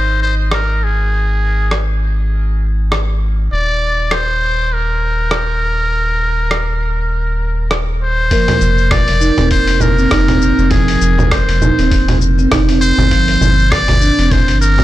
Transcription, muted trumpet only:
0.00 0.22 C5 medium
0.22 0.36 C5 medium
0.53 0.85 A#4 medium
0.83 2.02 G#4 medium
3.52 4.14 D5 loud
4.13 4.75 C5 medium
4.73 7.72 A#4 medium
8.02 8.93 C5 loud
8.92 9.50 D5 loud
9.51 9.83 C5 loud
9.81 10.72 A#4 medium
10.71 11.33 G#4 medium
11.32 12.22 C5 medium
12.81 13.72 C5 loud
13.71 14.33 D5 loud
14.31 14.61 C5 loud
14.61 14.84 A#4 loud

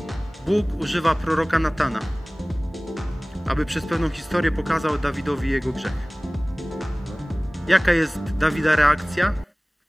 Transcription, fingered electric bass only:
0.10 0.18 G1 medium
0.47 0.75 G2 medium
0.82 0.90 D2 loud
1.19 1.47 F2 medium
1.54 1.62 F2 medium
1.78 1.86 C2 medium
1.91 muted fingered electric bass stroke soft
2.02 2.10 F1 medium
2.39 2.53 F2 medium
2.63 2.70 F2 medium
3.11 3.18 C2 medium
3.22 muted fingered electric bass stroke soft
3.35 3.42 F2 medium
3.46 3.54 G2 loud
3.70 3.78 F2 medium
3.83 muted fingered electric bass stroke soft
3.94 4.02 G1 medium
4.31 4.59 G2 medium
4.66 4.74 D2 loud
5.03 5.31 F2 medium
5.38 5.46 F2 loud
5.62 5.70 C2 medium
5.75 muted fingered electric bass stroke soft
5.86 5.94 F1 medium
6.23 6.37 F2 medium
6.47 6.54 F2 medium
6.71 muted fingered electric bass stroke soft
6.82 7.08 C2 loud
7.07 7.14 A2 medium
7.19 7.26 D3 medium
7.30 7.38 G2 medium
7.54 7.62 F2 medium
7.67 muted fingered electric bass stroke soft
7.78 7.86 G1 medium
8.15 8.43 G2 medium
8.50 8.58 D2 loud
8.87 9.15 F2 medium
9.22 9.30 F2 medium

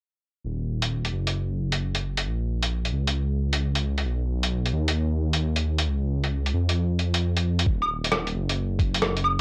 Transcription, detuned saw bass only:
0.45 1.11 D#1 medium
1.12 2.26 F#1 medium
2.25 2.92 A#1 medium
2.92 4.04 C#2 medium
4.05 4.72 B1 medium
4.73 5.87 D#2 medium
5.86 6.52 C#2 medium
6.54 7.66 F2 medium
7.66 8.33 D#1 medium
8.34 9.41 F#1 medium

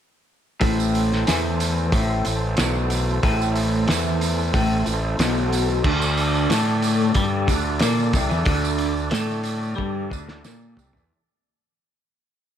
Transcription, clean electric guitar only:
0.61 1.26 A2 loud
1.27 1.92 E3 loud
1.93 2.25 A2 loud
2.26 2.52 A2 medium
2.59 3.23 B2 loud
3.23 3.87 A2 loud
3.88 4.53 E3 loud
4.54 4.86 A2 loud
4.87 5.13 A2 medium
5.21 5.84 B2 loud
5.85 6.49 D3 loud
6.50 7.15 A3 loud
7.16 7.47 G3 loud
7.47 7.80 D3 loud
7.82 8.13 A#3 loud
8.14 8.29 C3 loud
8.30 8.45 E3 loud
8.45 9.11 D3 loud
9.11 9.75 A3 loud
9.76 10.09 G3 loud
10.10 10.43 D3 medium
10.45 10.76 A#3 loud
10.78 10.93 C3 loud
10.94 11.09 E3 loud

